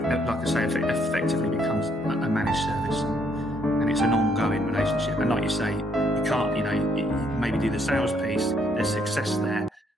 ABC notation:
X:1
M:3/4
L:1/16
Q:1/4=76
K:G#phr
V:1 name="Grand piano"
e4 d4 e4 | a8 =g4 | d6 e2 d2 z2 | z4 c3 d ^B4 |]
V:2 name="Grand piano" clef=bass
E,,2 [E,G,C]4 [E,G,C]4 [E,G,C]2 | F,,,2 [=D,A,=D]4 [D,A,D]2 =G,,,2 [E,_B,_D]2 | G,,,2 [D,G,^B,]4 [D,G,B,]4 [D,G,B,]2 | C,,2 [E,G,C]2 F,,2 [F,A,D]2 G,,2 [F,G,D]2 |]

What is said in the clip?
like I say, effectively becomes a managed service and and it's an ongoing relationship. And like you say, you can't, you know, you maybe do the sales piece, there's success there,